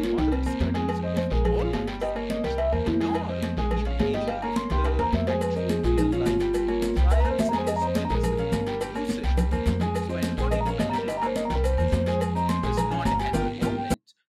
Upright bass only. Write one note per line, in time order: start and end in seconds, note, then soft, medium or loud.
0.00 0.12 G1 medium
0.18 0.44 C2 loud
0.46 0.59 E2 medium
0.60 1.26 F2 loud
1.31 1.71 A#1 medium
1.73 2.39 G1 medium
2.44 2.70 C2 medium
2.72 2.85 E2 medium
2.87 3.52 F2 loud
3.57 3.97 A#1 medium
4.00 4.65 G1 loud
4.70 4.97 C2 loud
4.99 5.12 E2 medium
5.13 5.78 F2 loud
5.83 6.23 A#1 loud
6.26 6.91 G1 loud
6.96 7.23 C2 loud
7.25 7.38 E2 medium
7.39 8.04 F2 loud
8.10 8.49 A#1 medium
8.52 9.18 G1 loud
9.23 9.50 C2 medium
9.52 9.65 E2 medium
9.66 10.31 F2 loud
10.37 10.76 A#1 medium
10.79 11.45 G1 loud
11.50 11.76 C2 loud
11.78 11.91 E2 medium
11.92 12.58 F2 loud
12.63 13.03 A#1 loud
13.05 13.32 G1 loud
13.33 13.44 G1 loud
13.62 13.73 G1 loud
13.90 13.94 C2 loud